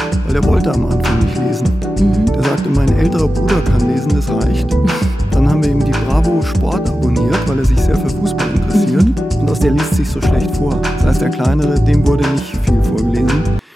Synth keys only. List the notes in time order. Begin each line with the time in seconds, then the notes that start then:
0.43 E3 G3 D4 F#4
0.90 E3 G3 D4 F#4
1.35 E3 G3 D4 F#4
1.82 E3 G3 D4 F#4
2.27 E3 G3 D4 A4
2.87 E3 A3 B3 G4
3.35 E3 A3 B3 G4
3.79 E3 A3 B3 G4
4.27 E3 A3 B3 G4
4.70 E3 A3 B3 B4
5.31 E3 A3 D4 G4
5.80 E3 A3 D4 G4
6.23 E3 A3 D4 G4
6.71 E3 A3 D4 G4
7.15 E3 A3 D4 B4
7.77 E3 G3 D4 F#4
8.24 E3 G3 D4 F#4
8.68 E3 G3 D4 F#4
9.16 E3 G3 D4 F#4
9.60 E3 G3 D4 A4
10.22 E3 G3 D4 F#4
10.71 E3 G3 D4 F#4
11.14 E3 G3 D4 F#4
11.62 E3 G3 D4 F#4
12.06 E3 G3 D4 A4
12.67 E3 A3 B3 G4
13.16 E3 A3 B3 G4